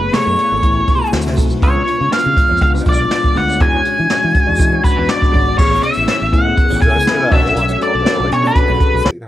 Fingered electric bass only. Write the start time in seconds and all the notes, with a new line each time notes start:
0.14 muted fingered electric bass stroke
0.27 F#2
0.52 G#1
0.63 A1
1.13 D2
1.38 B1
1.63 C#2
2.01 C#3
2.13 muted fingered electric bass stroke
2.26 C#3
2.51 F2
2.61 C#2
2.86 B1
3.37 D2
3.61 E2
3.99 E3
4.11 muted fingered electric bass stroke
4.24 E3
4.48 E2
4.59 E3
4.98 E2
5.34 G#1
5.59 A1
5.97 A1
6.22 A1
6.33 A2
6.71 A1
6.96 C#2
7.32 B1
7.56 B1
7.95 B1
8.20 B1
8.32 B2
8.70 B1
8.94 B1
9.05 C#2